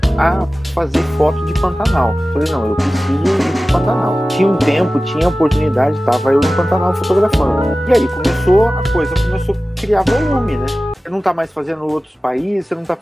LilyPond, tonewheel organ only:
\new Staff \with { instrumentName = "Tonewheel organ" } { \time 12/8 \key b \major \tempo 4. = 66 << { r4. gis'4. ais'4 gis'4. fis'8~ | fis'2~ fis'8 r2 b'8 gis'4~ | gis'8 <ais' b'>4 <ais' b'>2 r4 b'8 <g' gis'>4 | } \\ { <gis ais e'>8 r1 r4. | <cis' dis' a'>4. <a cis' dis'>8 r1 | <a cis' dis'>8 r1 r4. | } >> }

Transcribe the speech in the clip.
a fazer foto de Pantanal. Falei, não, eu preciso ir pro Pantanal. Tinha um tempo, tinha oportunidade, tava eu no Pantanal fotografando. E aí começou, a coisa começou a criar volume, né? Você não tá mais fazendo outros países, você não tá.